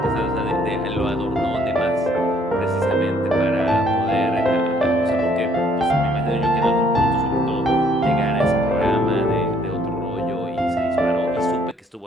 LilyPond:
<<
  \new Staff \with { instrumentName = "Grand piano" } { \time 3/4 \key f \major \tempo 4 = 157 <bes' bes''>4 <a' a''>4 r4 | f''8 e''8 d''8. c''16 a'4 | bes'8. c''16 c''4 d''8. e''16 | a''8 g''8 f''8. e''16 c''4 |
d''8. e''16 e''4 f''8. g''16 | f''4. a''8 bes''4 | a''2 g''4 | f''4 d''8. c''16 a'8. g'16 |
a'2 r4 | f''8 e''8 d''8. c''16 a'4 | }
  \new Staff \with { instrumentName = "Grand piano" } { \time 3/4 \key f \major c,4 <f c' f'>4 <c, e c' g'>4 | f,4 <f c' a'>4 <f c'>4 | g,4 <e c' bes'>4 <e c' bes'>4 | a,4 <f c' a'>4 <f c' a'>4 |
f,4 <f c' a'>4 <f c' a'>4 | d,4 <f bes bes'>4 <f bes bes'>4 | c,4 <e c' g'>4 <e c' g'>4 | <d, f a f'>4 <c, f a f'>4 <bes,, g c' e'>4 |
a,,4 <f c' f'>4 <f c' f'>4 | f,4 <f c' a'>4 <f c'>4 | }
>>